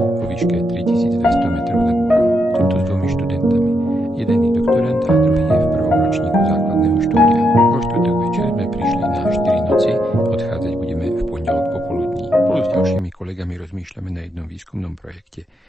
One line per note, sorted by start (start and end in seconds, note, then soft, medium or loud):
0.00 2.56 A#2 soft
0.00 1.32 C#5 soft
0.41 2.13 F3 soft
0.86 1.72 A#3 soft
1.24 2.16 F5 medium
1.30 2.56 C#4 soft
1.74 2.58 A#3 soft
2.10 2.58 D#5 medium
2.16 2.59 F4 soft
2.54 3.79 C#5 medium
2.59 5.04 F#2 soft
3.03 4.64 C#3 soft
3.43 4.26 A#3 soft
3.86 5.05 C#4 soft
4.28 5.06 A#3 soft
4.68 5.07 F#4 soft
4.68 5.09 C5 medium
5.09 7.50 D#2 soft
5.09 5.50 C#5 medium
5.50 7.09 A#2 soft
5.50 5.92 D#5 medium
5.91 6.72 D#3 soft
5.91 6.29 F5 medium
6.33 7.51 G3 soft
6.33 7.16 G5 medium
6.74 7.52 D#3 soft
7.14 7.53 A#3 soft
7.14 7.57 G#5 medium
7.54 10.11 A#2 soft
7.54 9.23 A#5 medium
7.96 9.66 F3 soft
8.37 9.24 G#3 soft
8.81 10.11 C#4 soft
8.81 9.02 G#5 soft
9.02 9.23 F5 soft
9.25 10.12 G#3 soft
9.25 9.46 D#5 soft
9.48 9.69 D#5 soft
9.69 10.13 F4 soft
9.69 10.12 G#4 soft
9.69 10.17 C5 medium
9.69 10.11 C#5 soft
10.13 12.70 A#2 soft
10.13 11.45 A#4 soft
10.18 11.47 C#5 soft
10.58 11.48 C#4 soft
11.04 11.90 F4 soft
11.47 12.33 C#4 soft
11.47 12.29 C#5 soft
11.47 12.35 F5 soft
11.91 12.73 F4 soft
12.32 12.75 C#4 soft
12.32 12.72 C5 soft
12.32 12.76 D#5 medium
12.72 12.99 F#2 soft
12.72 12.99 A#4 soft
12.72 12.99 C#5 soft